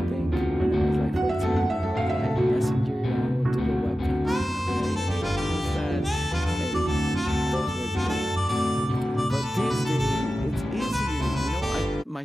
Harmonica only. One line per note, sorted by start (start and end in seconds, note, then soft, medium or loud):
4.27 4.80 C5 medium
4.82 4.95 C5 medium
4.96 5.11 A4 medium
5.09 5.22 G4 medium
5.23 5.36 F4 medium
5.37 5.76 G4 medium
6.05 6.31 A4 loud
6.34 6.45 F4 medium
6.46 6.72 A4 medium
6.74 6.89 D5 medium
6.88 7.14 A4 medium
7.15 7.30 F4 medium
7.28 7.57 A4 medium
7.55 7.70 D5 medium
7.69 7.95 A4 medium
7.97 8.09 F4 medium
8.09 8.35 A4 medium
8.37 8.48 D5 medium
8.49 8.88 D5 loud
9.17 9.30 D5 medium
9.30 9.46 B4 medium
9.45 9.60 A4 medium
9.58 9.73 D5 medium
9.72 9.85 B4 medium
9.85 9.98 A4 medium
9.99 10.21 A4 loud
10.80 10.93 C5 medium
10.93 11.09 B4 loud
11.08 11.23 A4 medium
11.21 11.37 C5 medium
11.35 11.50 B4 medium
11.48 11.61 A4 medium
11.62 11.84 G4 medium